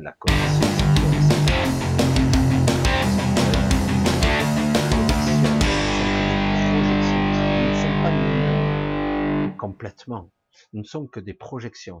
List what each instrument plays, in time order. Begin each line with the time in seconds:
0.28 picked electric bass G1, distorted electric guitar G2 D3 G3, kick, open hi-hat
0.45 picked electric bass G1, distorted electric guitar G2 D3
0.62 distorted electric guitar G2 D3, picked electric bass G2, snare, open hi-hat
0.78 distorted electric guitar G2 D3, kick
0.96 picked electric bass G1, distorted electric guitar G2 D3, kick, open hi-hat
1.12 picked electric bass G1, distorted electric guitar G2 D3
1.30 picked electric bass G1, distorted electric guitar G2 D3, snare, open hi-hat
1.47 picked electric bass F1, distorted electric guitar F2 C3 F3, kick
1.64 picked electric bass F1, distorted electric guitar F2 C3, open hi-hat
1.81 picked electric bass F1, distorted electric guitar F2 C3
1.99 picked electric bass F1, distorted electric guitar F2 C3, snare, open hi-hat
2.16 picked electric bass F1, distorted electric guitar F2 C3, kick
2.33 picked electric bass F1, distorted electric guitar F2 C3, kick, open hi-hat
2.50 picked electric bass F1, distorted electric guitar F2 C3
2.67 picked electric bass F1, distorted electric guitar F2 C3, snare, open hi-hat
2.85 picked electric bass E1, distorted electric guitar C3 G3 C4, kick
3.02 picked electric bass E1, distorted electric guitar C3 G3, open hi-hat
3.19 picked electric bass E1, distorted electric guitar C3 G3
3.36 picked electric bass E2, distorted electric guitar C3 G3, snare, open hi-hat
3.54 distorted electric guitar C3 G3, kick
3.71 picked electric bass E1, distorted electric guitar C3 G3, kick, open hi-hat
3.88 picked electric bass E1, distorted electric guitar C3 G3
4.05 picked electric bass E1, distorted electric guitar C3 G3, snare, open hi-hat
4.22 picked electric bass D2, distorted electric guitar D3 A3 D4, kick
4.40 picked electric bass D2, distorted electric guitar D3 A3, open hi-hat
4.57 picked electric bass D2, distorted electric guitar D3 A3
4.74 picked electric bass D2, distorted electric guitar D3 A3, snare, open hi-hat
4.92 picked electric bass D2, distorted electric guitar D3 A3, kick
5.09 picked electric bass D2, distorted electric guitar D3 A3, kick, open hi-hat
5.27 picked electric bass D2, distorted electric guitar D3 A3
5.44 picked electric bass D2, distorted electric guitar D3 A3, snare
5.61 picked electric bass G1, distorted electric guitar G2 D3 G3, kick, crash